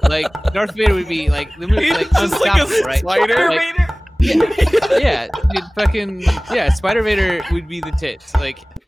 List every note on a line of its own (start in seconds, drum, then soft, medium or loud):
0.03 calabash thump medium
0.35 calabash click medium
0.45 calabash thump medium
0.45 calabash click soft
0.86 calabash thump medium
0.86 calabash click medium
1.27 calabash thump medium
1.38 calabash click medium
1.70 calabash thump medium
1.91 calabash click medium
2.01 calabash click soft
2.12 calabash thump medium
2.12 calabash click soft
2.33 calabash click medium
2.54 calabash thump medium
2.85 calabash click soft
2.95 calabash thump medium
2.95 calabash click soft
3.37 calabash click medium
3.78 calabash thump medium
3.89 calabash click soft
4.20 calabash thump medium
4.40 calabash click medium
4.51 calabash click soft
4.61 calabash thump medium
4.82 calabash click medium
5.03 calabash thump medium
5.34 calabash click soft
5.44 calabash thump medium
5.86 calabash thump medium
5.86 calabash click medium
6.26 calabash thump medium
6.26 calabash click soft
6.37 calabash click soft
6.48 calabash click soft
6.68 calabash thump medium
6.68 calabash click soft
6.89 calabash click medium
6.99 calabash thump soft
7.10 calabash thump soft
7.20 calabash thump soft
7.30 calabash click soft
7.40 calabash click soft
7.51 calabash thump medium
7.83 calabash click soft
7.93 calabash thump medium
7.93 calabash click soft
8.35 calabash thump medium
8.35 calabash click medium